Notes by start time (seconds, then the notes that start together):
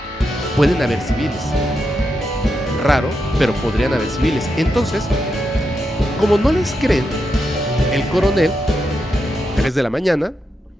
Already playing: E3 A4
0.00 A3 C#4
0.19 B1 F#3 B3 D4 F#4, kick, crash
0.42 B3 D4 F#4 A4, closed hi-hat
0.54 B1
0.63 F#3 B3 D4 F#4, kick, snare
0.86 F#2 B3 D4 F#4, closed hi-hat
1.09 A2 F#3 B3 D4 F#4 E5, kick
1.31 B3 D4 F#4, closed hi-hat
1.44 D2
1.52 D5, kick, snare
1.76 G1 B3 D4 G4 C#5, closed hi-hat
1.98 G1 B3 D4 G4, kick
2.21 D4 G4 B4, closed hi-hat
2.33 G1
2.44 B3 D4 G4 C#5, kick, snare
2.66 D2 D4 G4 B4, closed hi-hat
2.88 E2 B3 D4 G4, kick
3.11 D4 G4, closed hi-hat
3.21 G1
3.33 kick, snare
3.54 G1 D4 G4, closed hi-hat
3.77 A1 E3 A3 C#4 E4 A4, kick
3.99 A3 C#4 A4, closed hi-hat
4.09 A1
4.21 E3 A3 C#4 A4, kick, snare
4.43 E2 A3 C#4 A4, closed hi-hat
4.65 F#2 E3 A3 C#4 A4 E5, kick
4.88 A3 C#4 A4, closed hi-hat
4.99 A1
5.10 D5, kick, snare
5.33 A1 A3 C#4 A4 C#5, closed hi-hat
5.55 A1 E3 A3 C#4 A4, kick
5.77 A3 C#4 A4, closed hi-hat
5.88 A1
6.00 E3 A3 C#4 A4, kick, snare
6.21 E2 A3 C#4 A4, closed hi-hat
6.44 F#2 E3 A3 C#4 A4, kick
6.66 A3 C#4 A4, closed hi-hat
6.77 A1
6.89 kick, snare
7.10 A1 A3 C#4 A4, closed hi-hat
7.33 D2 A3 D4 F#4 A4, kick, crash
7.55 D5, closed hi-hat
7.67 B2
7.78 A3 D4 F#4 D5, kick, snare, closed hi-hat
7.90 closed hi-hat
8.00 A1 D4 F#4 E5, closed hi-hat
8.12 A1
8.21 A3 D4 F#4 D5, kick, closed hi-hat
8.35 closed hi-hat
8.45 closed hi-hat
8.67 D2 A3 D4 F#4 B4, kick, snare, closed hi-hat
8.79 closed hi-hat
8.89 D4 F#4 A4, closed hi-hat
9.02 A1
9.13 A1 E3 A3 C#4 G4, kick, closed hi-hat
9.24 closed hi-hat
9.35 closed hi-hat
9.46 A1, snare
9.57 E3 A3 C#4 G4, kick, snare, closed hi-hat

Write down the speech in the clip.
Pueden haber civiles. Raro, pero podrían haber civiles. Entonces, como no les creen, el coronel, 3 de la mañana,